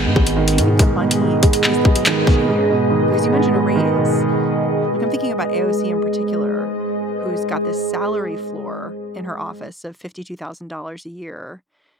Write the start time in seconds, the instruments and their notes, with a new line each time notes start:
Already playing: felt piano G#2 B2 D#3 G#3 B3, ambient pad G#3 G#4 B4 D#5
0.05 808-style bass G#2
0.15 808-style bass G#1, felt piano G#3, kick
0.27 closed hi-hat
0.37 felt piano D#3
0.48 closed hi-hat
0.58 808-style bass G#2, felt piano B2, closed hi-hat
0.79 felt piano G#2, kick, closed hi-hat
1.01 felt piano B2
1.11 closed hi-hat
1.22 felt piano D#3
1.43 felt piano G#3, kick, closed hi-hat
1.53 closed hi-hat
1.64 felt piano B3, clap
1.85 felt piano G#3, kick
1.96 closed hi-hat
2.06 felt piano D#3, clap, closed hi-hat
2.27 felt piano B2, kick
2.48 felt piano G#2
2.70 felt piano B2
2.90 felt piano D#3
3.12 felt piano G#3
3.32 felt piano B3
3.54 felt piano G#3
3.76 felt piano D#3
3.96 felt piano B2
5.86 ambient pad G#3 G#4 C5 D#5